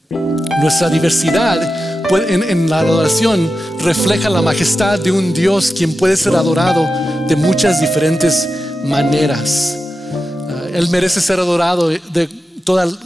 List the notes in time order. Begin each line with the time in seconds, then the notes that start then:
0.11 E3 B3 D4 G4
0.15 E5
0.51 G5
0.88 E3 B3 D4 G4
0.92 E5
1.26 E3 B3 D4 G4 E5
1.30 E5
2.04 D5
2.80 A2 A3 C4 G4 C5
2.84 B4
3.04 A4
3.95 A2 A3 C4 G4
4.00 B4
4.34 A2 A3 C4 G4
4.38 B4
6.26 C3 A#3 D4 D#4
6.31 C5
6.67 G5
7.03 C3 A#3 D4 D#4
7.08 C5
7.42 C3 A#3 C4 D#4 D#5
7.46 C5
7.66 F5
7.82 D#5
8.20 D#5
8.91 E5
8.96 D3 A3 D4 F4 F5
9.00 B4
9.07 C5
10.11 D3 A3 D4 F4
10.15 D5
10.49 D3 A3 D4 F4
10.54 C5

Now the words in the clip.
Nuestra diversidad en, la adoración refleja la majestad de un Dios quien puede ser adorado de muchas diferentes maneras. Ah, él merece ser adorado de toda